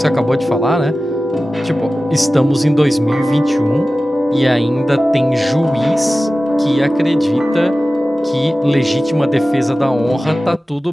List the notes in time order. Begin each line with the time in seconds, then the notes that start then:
Already playing: A1 B4
0.05 C4
0.28 B4
0.48 F4
0.69 G4
0.91 F4
1.11 B4
1.32 A1
1.53 B4
1.75 C4
1.97 B4
2.18 D4
2.41 E4
2.62 D4
2.85 B4
3.06 C4 C6 D6
3.12 B6
3.28 D4
3.49 B4
3.71 C5
3.92 B4
4.13 D4
4.34 E4
4.56 B4
4.76 D4
4.98 E5
5.19 B4
5.40 C4
5.63 D2
5.84 B4
6.06 A3
6.28 B4
6.49 D4
6.70 E4
6.91 D4
7.13 B4
7.35 A3 A5 D6
7.40 B6
7.56 D4
7.78 B4
8.01 C5
8.23 B4
8.46 D4
8.68 E4
8.91 B4
9.13 D4
9.35 F5
9.58 B4
9.82 A3
10.06 A1
10.29 B4
10.53 G3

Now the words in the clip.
você acabou de falar, né? Tipo, estamos em 2021 e ainda tem juiz que acredita que legítima defesa da honra tá tudo